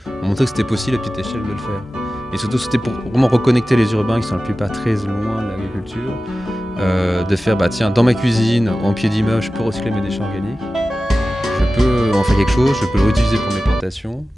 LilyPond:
<<
  \new Staff \with { instrumentName = "Soprano saxophone" } { \time 4/4 \key d \major \tempo 4 = 87 r1 | r1 | r1 | r2. r8 e''16 cis''16~ |
cis''8. d''8. b'8. b'8 cis''16 d''8. d''16 | }
  \new Staff \with { instrumentName = "Cavaquinho" } { \time 4/4 \key d \major <fis' a' cis'' d''>16 r16 <fis' a' cis'' d''>16 <a' cis'' d''>16 <fis' a' cis'' d''>16 <a' cis'' d''>8 <a' cis'' d''>16 <d' a' b' d''>16 <a' b' d''>16 r16 <a' b' d''>8 <a' b' d''>16 <d' a' b' d''>16 <a' b' d''>16 | <fis' g' b' d''>16 r16 <fis' g' b' d''>16 <g' b' d''>16 <fis' g' b' d''>16 <g' b' d''>8 <g' b' d''>16 <d' c'' d'' fis''>16 <c'' d'' fis''>16 r16 <c'' d'' fis''>8 <c'' d'' fis''>16 <d' c'' d'' fis''>16 <c'' d'' fis''>16 | <dis' a' b' dis''>16 r16 <dis' a' b' dis''>16 <a' b' dis''>16 <dis' a' b' dis''>16 <a' b' dis''>8 <a' b' dis''>16 <d' g' b' e''>16 <g' b' e''>16 r16 <g' b' e''>8 <g' b' e''>16 <d' g' b' e''>16 <g' b' e''>16 | <e' a' cis'' g''>16 r16 <e' a' cis'' g''>16 <a' cis'' g''>16 <e' a' cis'' g''>16 <a' cis'' g''>8 <a' cis'' g''>16 <e' a' cis'' g''>16 <a' cis'' g''>16 r16 <a' cis'' g''>8 <a' cis'' g''>16 <e' a' cis'' g''>16 <a' cis'' g''>16 |
<fis' a' cis'' d''>16 r16 <fis' a' cis'' d''>16 <a' cis'' d''>16 <fis' a' cis'' d''>16 <a' cis'' d''>8 <a' cis'' d''>16 <d' a' b' d''>16 <a' b' d''>16 r16 <a' b' d''>8 <a' b' d''>16 <d' a' b' d''>16 <a' b' d''>16 | }
  \new Staff \with { instrumentName = "Nylon-string guitar" } { \time 4/4 \key d \major << { <a cis' fis'>8 r16 <a cis' fis'>8 <a cis' fis'>8 <a b fis'>4 <a b fis'>8. <a b fis'>8 | <b fis' a'>8 r16 <b fis' a'>8 <b fis' a'>8 <a c' fis'>4 <a c' fis'>8. <a c' fis'>8 | <a dis' fis'>8. <a dis' fis'>8 <a dis' fis'>8 <g d' fis'>4 <g d' fis'>8. <g d' fis'>16 r16 | <g cis' e'>8 <g cis' e'>8 r16 <g cis' e'>8 <g cis' e'>16 <g cis' e'>8 <g cis' e'>8. <g cis' e'>8. |
<a cis' fis'>16 r16 <a cis' fis'>8. <a fis'>8. <a b fis'>8. <a b fis'>8 <a b fis'>8 <b fis' a'>16 | } \\ { d4 a,4 d4 d4 | g4 d4 d4 a,4 | b,4 fis4 e4 b,4 | a,4 e4 a,4 e4 |
d4 a,4 d4 d4 | } >> }
  \new DrumStaff \with { instrumentName = "Drums" } \drummode { \time 4/4 r4 r4 r4 r4 | r4 r4 r4 r4 | r4 r4 r4 r4 | r4 r4 r4 r4 |
<cymc bd ss>8 <hh ss>16 bd16 <hh bd ss>16 hh16 hh16 <hh bd ss>16 <hh bd>16 ss16 hh16 <bd ss>16 <hh bd>16 ss16 hh16 bd16 | }
>>